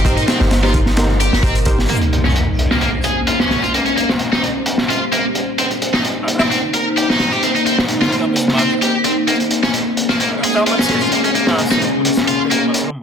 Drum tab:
HH |xxx-x-x-x-x-xxx-|xxx-x-x-x-x-x-xx|xxx-x-x-x-x-x-x-|xxx-x-x-x-x-x-xx|
SD |--oooo-oo--o---o|---o---o-----oo-|---o-o---o------|---o---o-----oo-|
BD |o-----o-----o-o-|----------------|----------------|----------------|

HH |xxx-x-x-x-x-x-x-|xxx-x-x-x-x-x-xx|xxx-x-x-x-x-x-x-|
SD |---o-o---o------|---o---o-----oo-|---o-o---o------|
BD |----------------|----------------|----------------|